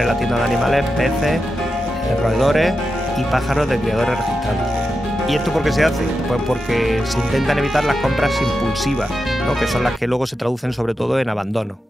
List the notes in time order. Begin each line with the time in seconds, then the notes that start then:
Already playing: D#3 A#3 A#4 A#5
0.06 F1 F5 G#5, cowbell, high conga, low timbale, short guiro
0.21 G#4 G#5 G#6, cowbell, high conga, low agogo, short guiro
0.36 F3 C5 G5, cowbell, high bongo, high conga, low agogo, long guiro
0.47 high bongo
0.52 F4 C#5 F5 F6, high conga
0.57 high bongo
0.67 G#3 G#4 G#5, cowbell, high conga, low timbale, low agogo, short guiro
0.77 high bongo
0.81 A#1 F3 C#4 C#5 C#6, cowbell, high conga, low conga, low agogo, short guiro
0.87 high bongo
0.96 C#3, cowbell, low bongo, high conga, low conga, high timbale, long guiro
1.06 low bongo, high timbale
1.11 G1 A#3 A#4 A#5, high conga, low agogo
1.17 low bongo, high timbale
1.27 F1, cowbell, low bongo, high conga, low timbale, low agogo, short guiro
1.37 low timbale
1.42 G#4 G#5 G#6, cowbell, short guiro
1.47 low bongo, low timbale
1.57 F3 G#3 G#4 F5 G#5, cowbell, high conga, low agogo, long guiro
1.72 C#5 F5, high conga
1.87 C4 C5 C6, cowbell, high conga, low timbale, low agogo, short guiro
2.02 A#1 G#3 A#4 C#5, high conga, short guiro
2.18 F4 F5 F6, cowbell, high conga, low agogo, long guiro
2.33 D#3 A#3 A#4 C5 D#5 A#5, high conga, low agogo
2.48 F1, cowbell, high conga, low timbale, short guiro
2.63 G#4 C#5 F5 G#5 G#6, cowbell, high conga, low agogo, short guiro
2.78 F3 C5 G5, cowbell, high conga, low agogo, long guiro
2.93 F4 C#5 F5 F6, high conga
3.08 G#3 G#4 G#5, cowbell, high conga, low timbale, low agogo, short guiro
3.23 A#1 F3 C#4 C#5 C#6, cowbell, high conga, low conga, low agogo, short guiro
3.38 C#3, cowbell, high conga, low conga, long guiro
3.53 A#3 A#4 A#5, high conga, low agogo
3.68 F1, cowbell, high conga, low timbale, low agogo, short guiro
3.83 G#4 G#5 G#6, cowbell, high conga, short guiro
3.98 F3 G#3 G#4 F5 G#5 A#5, cowbell, high conga, low agogo, long guiro
4.13 F5 G#5, high conga
4.21 G5
4.28 C4 C5 F5 G#5 C6, cowbell, high conga, low timbale, low agogo, short guiro
4.43 A#1 G#3 D#5 G5, high conga, short guiro
4.59 F4 C#5 F5 F6, cowbell, high conga, low agogo, long guiro
4.74 D#3 A#3 A#4 A#5, high conga, low agogo
4.89 F1 F5 G#5, cowbell, high conga, low timbale, short guiro
5.03 G#4 G#5 G#6, cowbell, high conga, low agogo, short guiro
5.18 F3 C5 G5, cowbell, high conga, low agogo, long guiro
5.29 high conga
5.33 F4 C#5 F5 F6
5.39 high conga
5.48 G#3 G#4 G#5, cowbell, low timbale, low agogo, short guiro
5.59 low conga
5.64 A#1 F3 C#4 C#5 C#6, cowbell, low agogo, short guiro
5.69 high conga
5.79 C#3, cowbell, high bongo, low conga, high timbale, long guiro
5.88 high bongo, low conga
5.94 A#3 A#4 A#5, low agogo
5.99 low conga, high timbale
6.08 F1, cowbell, low bongo, low timbale, low agogo, short guiro
6.19 low bongo, low conga, low timbale
6.24 G#4 G#5 G#6, cowbell, short guiro
6.29 low bongo, low conga, low timbale
6.39 G#3 G#4 G#5, cowbell, high conga, low agogo, long guiro
6.54 F4, high conga
6.69 C4 D#4 C5 C6, cowbell, high conga, low timbale, low agogo, short guiro
6.84 A#1 C4, high conga, short guiro
6.99 C#4 F4 F5 F6, cowbell, high conga, low agogo, long guiro
7.14 A#3 A#4 A#5, high conga, low agogo
7.29 F1 A#4, cowbell, high conga, low timbale, short guiro
7.44 G4 G#4 G#5 G#6, cowbell, high conga, low agogo, short guiro
7.59 G#4, cowbell, high conga, low agogo, long guiro
7.74 F4 A4 F5 F6, high conga
7.90 G#3 G#4 A#4 G#5, cowbell, high conga, low timbale, low agogo, short guiro
8.05 A#1 C#4 C5 C#5 C#6, cowbell, high conga, low conga, low agogo, short guiro
8.20 C#5, cowbell, high conga, low conga, long guiro
8.35 A#3 A#4 A#5, high conga, low agogo
8.50 F1, cowbell, high conga, low timbale, low agogo, short guiro
8.65 G#4 G#5 G#6, cowbell, short guiro
8.80 G#3 G#4 G#5, cowbell, high conga, low agogo, long guiro
8.95 high conga
9.10 C4 C5 D#5 C6, cowbell, high conga, low timbale, low agogo, short guiro
9.25 A#1 C5, high conga, short guiro
9.40 F4 C#5 F5 F6, cowbell, high conga, low agogo, long guiro
9.55 A#3 A#4 D#5 A#5, high conga, low agogo
9.70 F1 C#5, cowbell, high conga, low timbale, short guiro
9.82 G#4 C5 G#5, high conga, short guiro
9.86 G#6, cowbell, low agogo
9.91 A#4